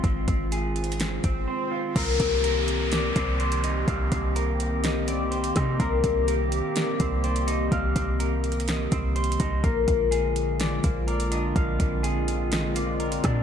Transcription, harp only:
X:1
M:4/4
L:1/8
Q:1/4=125
K:Cm
V:1 name="Harp"
z8 | B2 z2 d c d e | f2 z2 e d3 | B2 z2 d c d e |
f2 z2 e c3 | B2 z2 d c d e | f2 z2 e d3 |]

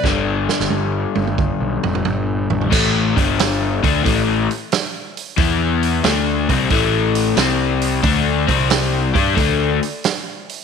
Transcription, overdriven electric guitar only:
X:1
M:4/4
L:1/8
Q:"Swing" 1/4=90
K:Am
V:1 name="Overdriven electric guitar" clef=bass
[G,,D,G,]8 | [A,,E,A,] [G,,D,G,]2 [D,A,D] [A,,E,A,] z3 | [E,B,E]2 [D,A,D] [C,G,C] [A,,E,A,]2 [C,G,C]2 | [D,A,D] [C,G,C]2 [G,DG] [D,A,D] z3 |]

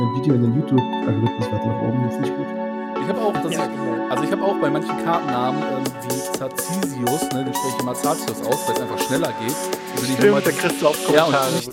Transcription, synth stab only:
X:1
M:4/4
L:1/16
Q:"Swing 16ths" 1/4=124
K:F#m
V:1 name="Synth stab"
z2 [CFA]6 [CFA] z [CFA] [CFB] z4 | z2 [CFA] z4 z [CFA] z2 [CFA] z [CFA] z2 | z2 [CFA]6 [CFA] z [CFA] [CFA] z2 [CFA]2- | [CFA]2 [CFA] z4 z [CFA] z2 [CFA] z [CFA] z2 |
z2 [CFA]6 [CFA] z [CFA] [CFB] z4 | z2 [CFA] z4 z [CFA] z2 [CFA] z [CFA] z2 |]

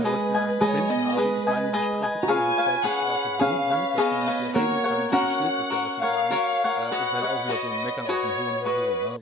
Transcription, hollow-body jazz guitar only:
X:1
M:4/4
L:1/16
Q:1/4=105
K:F#
V:1 name="Hollow-body jazz guitar"
G,4 G,2 B,2 G,6 z3/2 F/2 | E4 C4 C4 B,4 | A,4 C6 z6 | [K:B] z16 |]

